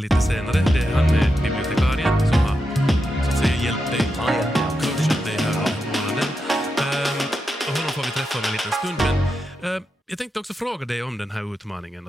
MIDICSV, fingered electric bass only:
0, 0, Header, 1, 2, 480
1, 0, Start_track
1, 0, Key_signature, 6, "major"
1, 0, Tempo, 555556
1, 96, Time_signature, 4, 2, 24, 8
1, 8657, End_track
2, 0, Start_track
2, 0, Title_t, "Fingered electric bass"
2, 0, Program_c, 0, 33
2, 94, Note_on_c, 0, 30, 99
2, 280, Note_off_c, 0, 30, 0
2, 462, Note_on_c, 0, 42, 90
2, 549, Note_off_c, 0, 42, 0
2, 816, Note_on_c, 0, 39, 89
2, 1000, Note_off_c, 0, 39, 0
2, 1051, Note_on_c, 0, 37, 92
2, 1238, Note_off_c, 0, 37, 0
2, 1776, Note_on_c, 0, 32, 101
2, 2014, Note_off_c, 0, 32, 0
2, 2014, Note_on_c, 0, 37, 100
2, 2200, Note_off_c, 0, 37, 0
2, 2383, Note_on_c, 0, 49, 92
2, 2470, Note_off_c, 0, 49, 0
2, 2735, Note_on_c, 0, 37, 88
2, 2920, Note_off_c, 0, 37, 0
2, 2974, Note_on_c, 0, 41, 93
2, 3159, Note_off_c, 0, 41, 0
2, 3453, Note_on_c, 0, 37, 95
2, 3639, Note_off_c, 0, 37, 0
2, 3694, Note_on_c, 0, 34, 90
2, 3879, Note_off_c, 0, 34, 0
2, 3934, Note_on_c, 0, 39, 110
2, 4119, Note_off_c, 0, 39, 0
2, 4302, Note_on_c, 0, 51, 92
2, 4389, Note_off_c, 0, 51, 0
2, 4654, Note_on_c, 0, 39, 84
2, 4840, Note_off_c, 0, 39, 0
2, 5613, Note_on_c, 0, 29, 97
2, 5799, Note_off_c, 0, 29, 0
2, 5854, Note_on_c, 0, 34, 116
2, 6040, Note_off_c, 0, 34, 0
2, 6219, Note_on_c, 0, 46, 96
2, 6307, Note_off_c, 0, 46, 0
2, 6572, Note_on_c, 0, 34, 89
2, 6758, Note_off_c, 0, 34, 0
2, 6942, Note_on_c, 0, 46, 95
2, 7029, Note_off_c, 0, 46, 0
2, 7055, Note_on_c, 0, 41, 100
2, 7153, Note_off_c, 0, 41, 0
2, 7183, Note_on_c, 0, 34, 93
2, 7367, Note_off_c, 0, 34, 0
2, 7420, Note_on_c, 0, 32, 92
2, 7508, Note_off_c, 0, 32, 0
2, 7534, Note_on_c, 0, 37, 105
2, 7719, Note_off_c, 0, 37, 0
2, 7776, Note_on_c, 0, 30, 105
2, 7999, Note_off_c, 0, 30, 0
2, 8657, End_track
0, 0, End_of_file